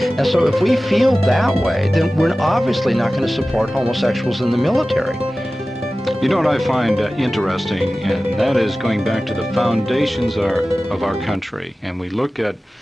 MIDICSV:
0, 0, Header, 1, 2, 480
1, 0, Start_track
1, 0, Key_signature, 0, "major"
1, 0, Tempo, 609756
1, 368, Time_signature, 3, 2, 24, 8
1, 859, Tempo, 662252
1, 1339, Tempo, 732601
1, 2779, Tempo, 699301
1, 3259, Tempo, 634921
1, 3739, Tempo, 604230
1, 6619, Tempo, 574713
1, 8658, End_track
2, 0, Start_track
2, 0, Title_t, "Nylon-string guitar"
2, 0, Program_c, 0, 24
2, 0, Note_on_c, 0, 43, 86
2, 0, Note_on_c, 0, 50, 68
2, 0, Note_on_c, 0, 59, 67
2, 0, Note_on_c, 0, 62, 71
2, 13, Note_on_c, 0, 71, 88
2, 72, Note_off_c, 0, 71, 0
2, 82, Note_on_c, 0, 71, 92
2, 133, Note_off_c, 0, 62, 0
2, 134, Note_off_c, 0, 59, 0
2, 137, Note_off_c, 0, 71, 0
2, 144, Note_on_c, 0, 59, 60
2, 195, Note_on_c, 0, 71, 85
2, 249, Note_off_c, 0, 71, 0
2, 258, Note_on_c, 0, 71, 78
2, 307, Note_off_c, 0, 71, 0
2, 317, Note_on_c, 0, 71, 77
2, 333, Note_off_c, 0, 43, 0
2, 367, Note_on_c, 0, 45, 88
2, 369, Note_off_c, 0, 50, 0
2, 372, Note_off_c, 0, 71, 0
2, 373, Note_off_c, 0, 59, 0
2, 415, Note_on_c, 0, 72, 93
2, 467, Note_off_c, 0, 72, 0
2, 477, Note_on_c, 0, 72, 89
2, 531, Note_off_c, 0, 72, 0
2, 541, Note_on_c, 0, 72, 89
2, 599, Note_on_c, 0, 60, 56
2, 606, Note_off_c, 0, 72, 0
2, 658, Note_on_c, 0, 72, 87
2, 714, Note_off_c, 0, 72, 0
2, 723, Note_on_c, 0, 72, 78
2, 774, Note_off_c, 0, 72, 0
2, 784, Note_on_c, 0, 72, 87
2, 829, Note_off_c, 0, 60, 0
2, 844, Note_off_c, 0, 45, 0
2, 849, Note_on_c, 0, 43, 79
2, 853, Note_off_c, 0, 72, 0
2, 901, Note_on_c, 0, 76, 88
2, 949, Note_off_c, 0, 76, 0
2, 957, Note_on_c, 0, 76, 97
2, 1011, Note_off_c, 0, 76, 0
2, 1020, Note_on_c, 0, 76, 91
2, 1087, Note_on_c, 0, 60, 53
2, 1088, Note_off_c, 0, 76, 0
2, 1142, Note_on_c, 0, 76, 83
2, 1191, Note_off_c, 0, 76, 0
2, 1200, Note_on_c, 0, 76, 89
2, 1252, Note_off_c, 0, 76, 0
2, 1261, Note_on_c, 0, 76, 94
2, 1310, Note_off_c, 0, 60, 0
2, 1320, Note_off_c, 0, 43, 0
2, 1331, Note_off_c, 0, 76, 0
2, 1334, Note_on_c, 0, 43, 74
2, 1389, Note_on_c, 0, 74, 79
2, 1450, Note_off_c, 0, 74, 0
2, 1457, Note_on_c, 0, 74, 82
2, 1499, Note_off_c, 0, 74, 0
2, 1507, Note_on_c, 0, 74, 88
2, 1567, Note_off_c, 0, 74, 0
2, 1573, Note_on_c, 0, 59, 52
2, 1630, Note_on_c, 0, 74, 78
2, 1685, Note_off_c, 0, 74, 0
2, 1693, Note_on_c, 0, 74, 72
2, 1743, Note_off_c, 0, 74, 0
2, 1751, Note_on_c, 0, 74, 70
2, 1788, Note_off_c, 0, 59, 0
2, 1794, Note_off_c, 0, 43, 0
2, 1806, Note_on_c, 0, 48, 71
2, 1812, Note_off_c, 0, 74, 0
2, 1872, Note_on_c, 0, 72, 73
2, 1934, Note_off_c, 0, 72, 0
2, 1941, Note_on_c, 0, 72, 70
2, 1993, Note_off_c, 0, 72, 0
2, 2001, Note_on_c, 0, 72, 77
2, 2060, Note_off_c, 0, 72, 0
2, 2061, Note_on_c, 0, 55, 57
2, 2118, Note_on_c, 0, 72, 67
2, 2174, Note_off_c, 0, 72, 0
2, 2182, Note_on_c, 0, 72, 63
2, 2232, Note_off_c, 0, 72, 0
2, 2240, Note_on_c, 0, 72, 69
2, 2298, Note_off_c, 0, 72, 0
2, 2300, Note_on_c, 0, 64, 61
2, 2359, Note_on_c, 0, 72, 73
2, 2418, Note_off_c, 0, 72, 0
2, 2426, Note_on_c, 0, 72, 76
2, 2472, Note_off_c, 0, 72, 0
2, 2479, Note_on_c, 0, 72, 75
2, 2541, Note_off_c, 0, 72, 0
2, 2545, Note_on_c, 0, 60, 49
2, 2600, Note_on_c, 0, 72, 69
2, 2649, Note_off_c, 0, 72, 0
2, 2657, Note_on_c, 0, 72, 71
2, 2711, Note_off_c, 0, 72, 0
2, 2719, Note_on_c, 0, 72, 72
2, 2776, Note_off_c, 0, 55, 0
2, 2779, Note_off_c, 0, 72, 0
2, 2784, Note_on_c, 0, 55, 54
2, 2842, Note_on_c, 0, 72, 74
2, 2903, Note_off_c, 0, 72, 0
2, 2915, Note_on_c, 0, 72, 74
2, 2966, Note_off_c, 0, 72, 0
2, 2974, Note_on_c, 0, 72, 70
2, 3026, Note_off_c, 0, 64, 0
2, 3029, Note_off_c, 0, 60, 0
2, 3031, Note_off_c, 0, 72, 0
2, 3038, Note_on_c, 0, 60, 52
2, 3102, Note_on_c, 0, 72, 67
2, 3154, Note_off_c, 0, 72, 0
2, 3165, Note_on_c, 0, 72, 61
2, 3206, Note_off_c, 0, 72, 0
2, 3214, Note_on_c, 0, 72, 67
2, 3230, Note_off_c, 0, 48, 0
2, 3262, Note_off_c, 0, 55, 0
2, 3265, Note_off_c, 0, 72, 0
2, 3266, Note_off_c, 0, 60, 0
2, 3272, Note_on_c, 0, 48, 68
2, 3332, Note_on_c, 0, 72, 79
2, 3387, Note_off_c, 0, 72, 0
2, 3396, Note_on_c, 0, 72, 75
2, 3440, Note_off_c, 0, 72, 0
2, 3449, Note_on_c, 0, 72, 81
2, 3505, Note_off_c, 0, 72, 0
2, 3515, Note_on_c, 0, 60, 48
2, 3571, Note_on_c, 0, 72, 69
2, 3617, Note_off_c, 0, 72, 0
2, 3627, Note_on_c, 0, 72, 72
2, 3668, Note_off_c, 0, 72, 0
2, 3677, Note_on_c, 0, 72, 69
2, 3735, Note_on_c, 0, 64, 50
2, 3738, Note_off_c, 0, 72, 0
2, 3806, Note_on_c, 0, 74, 65
2, 3858, Note_off_c, 0, 74, 0
2, 3868, Note_on_c, 0, 74, 77
2, 3918, Note_off_c, 0, 74, 0
2, 3928, Note_on_c, 0, 74, 79
2, 3984, Note_on_c, 0, 67, 50
2, 3989, Note_off_c, 0, 74, 0
2, 4043, Note_on_c, 0, 74, 59
2, 4101, Note_off_c, 0, 74, 0
2, 4111, Note_on_c, 0, 74, 62
2, 4157, Note_off_c, 0, 74, 0
2, 4166, Note_on_c, 0, 74, 72
2, 4231, Note_off_c, 0, 60, 0
2, 4231, Note_off_c, 0, 74, 0
2, 4234, Note_on_c, 0, 55, 47
2, 4295, Note_on_c, 0, 72, 68
2, 4349, Note_off_c, 0, 72, 0
2, 4359, Note_on_c, 0, 72, 68
2, 4412, Note_off_c, 0, 72, 0
2, 4421, Note_on_c, 0, 72, 75
2, 4472, Note_off_c, 0, 64, 0
2, 4476, Note_on_c, 0, 60, 48
2, 4477, Note_off_c, 0, 72, 0
2, 4532, Note_on_c, 0, 72, 68
2, 4579, Note_off_c, 0, 72, 0
2, 4589, Note_on_c, 0, 72, 60
2, 4649, Note_off_c, 0, 72, 0
2, 4657, Note_on_c, 0, 72, 59
2, 4684, Note_off_c, 0, 48, 0
2, 4707, Note_off_c, 0, 67, 0
2, 4709, Note_off_c, 0, 55, 0
2, 4710, Note_off_c, 0, 60, 0
2, 4712, Note_off_c, 0, 72, 0
2, 4713, Note_on_c, 0, 50, 66
2, 4775, Note_on_c, 0, 71, 74
2, 4815, Note_off_c, 0, 71, 0
2, 4825, Note_on_c, 0, 71, 68
2, 4877, Note_off_c, 0, 71, 0
2, 4886, Note_on_c, 0, 71, 70
2, 4947, Note_off_c, 0, 71, 0
2, 4948, Note_on_c, 0, 62, 50
2, 5008, Note_on_c, 0, 72, 60
2, 5064, Note_off_c, 0, 72, 0
2, 5074, Note_on_c, 0, 72, 60
2, 5121, Note_off_c, 0, 72, 0
2, 5131, Note_on_c, 0, 72, 62
2, 5191, Note_off_c, 0, 72, 0
2, 5192, Note_on_c, 0, 65, 48
2, 5256, Note_on_c, 0, 69, 55
2, 5309, Note_off_c, 0, 69, 0
2, 5318, Note_on_c, 0, 69, 66
2, 5364, Note_off_c, 0, 69, 0
2, 5374, Note_on_c, 0, 69, 69
2, 5433, Note_off_c, 0, 69, 0
2, 5441, Note_on_c, 0, 55, 49
2, 5494, Note_on_c, 0, 69, 58
2, 5550, Note_off_c, 0, 69, 0
2, 5560, Note_on_c, 0, 69, 61
2, 5611, Note_off_c, 0, 69, 0
2, 5620, Note_on_c, 0, 69, 65
2, 5661, Note_off_c, 0, 62, 0
2, 5670, Note_on_c, 0, 62, 49
2, 5676, Note_off_c, 0, 69, 0
2, 5741, Note_on_c, 0, 71, 72
2, 5780, Note_off_c, 0, 71, 0
2, 5790, Note_on_c, 0, 71, 73
2, 5836, Note_off_c, 0, 71, 0
2, 5846, Note_on_c, 0, 71, 73
2, 5904, Note_off_c, 0, 55, 0
2, 5907, Note_off_c, 0, 71, 0
2, 5910, Note_off_c, 0, 65, 0
2, 5914, Note_on_c, 0, 55, 51
2, 5970, Note_on_c, 0, 71, 68
2, 6017, Note_off_c, 0, 71, 0
2, 6026, Note_on_c, 0, 71, 58
2, 6081, Note_off_c, 0, 71, 0
2, 6091, Note_on_c, 0, 71, 63
2, 6115, Note_off_c, 0, 50, 0
2, 6144, Note_off_c, 0, 62, 0
2, 6147, Note_off_c, 0, 55, 0
2, 6147, Note_off_c, 0, 71, 0
2, 6152, Note_on_c, 0, 48, 63
2, 6208, Note_on_c, 0, 72, 76
2, 6265, Note_off_c, 0, 72, 0
2, 6274, Note_on_c, 0, 72, 70
2, 6318, Note_off_c, 0, 72, 0
2, 6328, Note_on_c, 0, 72, 74
2, 6385, Note_off_c, 0, 72, 0
2, 6387, Note_on_c, 0, 60, 47
2, 6445, Note_on_c, 0, 76, 66
2, 6488, Note_off_c, 0, 76, 0
2, 6498, Note_on_c, 0, 76, 61
2, 6558, Note_off_c, 0, 76, 0
2, 6568, Note_on_c, 0, 76, 65
2, 6618, Note_on_c, 0, 64, 53
2, 6623, Note_off_c, 0, 76, 0
2, 6684, Note_on_c, 0, 74, 68
2, 6733, Note_off_c, 0, 74, 0
2, 6743, Note_on_c, 0, 74, 75
2, 6799, Note_off_c, 0, 74, 0
2, 6809, Note_on_c, 0, 74, 82
2, 6867, Note_off_c, 0, 74, 0
2, 6872, Note_on_c, 0, 67, 49
2, 6933, Note_on_c, 0, 74, 68
2, 6976, Note_off_c, 0, 74, 0
2, 6986, Note_on_c, 0, 74, 72
2, 7029, Note_off_c, 0, 74, 0
2, 7039, Note_on_c, 0, 74, 74
2, 7102, Note_off_c, 0, 74, 0
2, 7105, Note_off_c, 0, 60, 0
2, 7108, Note_on_c, 0, 55, 49
2, 7163, Note_on_c, 0, 72, 74
2, 7223, Note_off_c, 0, 72, 0
2, 7233, Note_on_c, 0, 72, 75
2, 7276, Note_off_c, 0, 72, 0
2, 7286, Note_on_c, 0, 72, 78
2, 7342, Note_off_c, 0, 64, 0
2, 7344, Note_off_c, 0, 72, 0
2, 7348, Note_on_c, 0, 60, 46
2, 7411, Note_on_c, 0, 72, 63
2, 7465, Note_off_c, 0, 72, 0
2, 7476, Note_on_c, 0, 72, 60
2, 7526, Note_off_c, 0, 72, 0
2, 7536, Note_on_c, 0, 72, 65
2, 7550, Note_off_c, 0, 48, 0
2, 7581, Note_off_c, 0, 55, 0
2, 7582, Note_off_c, 0, 60, 0
2, 7583, Note_off_c, 0, 67, 0
2, 7587, Note_off_c, 0, 72, 0
2, 7595, Note_on_c, 0, 40, 64
2, 7651, Note_on_c, 0, 71, 77
2, 7700, Note_off_c, 0, 71, 0
2, 7710, Note_on_c, 0, 71, 75
2, 7751, Note_off_c, 0, 71, 0
2, 7761, Note_on_c, 0, 71, 80
2, 7818, Note_off_c, 0, 71, 0
2, 7821, Note_on_c, 0, 52, 47
2, 7879, Note_on_c, 0, 71, 69
2, 7936, Note_off_c, 0, 71, 0
2, 7945, Note_on_c, 0, 71, 64
2, 7982, Note_off_c, 0, 71, 0
2, 7992, Note_on_c, 0, 71, 70
2, 8052, Note_off_c, 0, 71, 0
2, 8059, Note_on_c, 0, 64, 54
2, 8117, Note_on_c, 0, 71, 72
2, 8169, Note_off_c, 0, 71, 0
2, 8179, Note_on_c, 0, 71, 78
2, 8222, Note_off_c, 0, 71, 0
2, 8232, Note_on_c, 0, 71, 81
2, 8293, Note_off_c, 0, 71, 0
2, 8300, Note_on_c, 0, 60, 52
2, 8368, Note_on_c, 0, 67, 57
2, 8415, Note_off_c, 0, 67, 0
2, 8425, Note_on_c, 0, 67, 55
2, 8468, Note_off_c, 0, 67, 0
2, 8478, Note_on_c, 0, 67, 66
2, 8534, Note_off_c, 0, 52, 0
2, 8538, Note_off_c, 0, 67, 0
2, 8544, Note_on_c, 0, 52, 53
2, 8602, Note_on_c, 0, 67, 59
2, 8658, Note_off_c, 0, 40, 0
2, 8658, Note_off_c, 0, 52, 0
2, 8658, Note_off_c, 0, 60, 0
2, 8658, Note_off_c, 0, 64, 0
2, 8658, Note_off_c, 0, 67, 0
2, 8658, End_track
0, 0, End_of_file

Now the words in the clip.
Now, so if we feel that way, then we're obviously not going to support homosexuals in the military. You know what I find uh, interesting, and that is going back to the foundations are, of our country, and we look at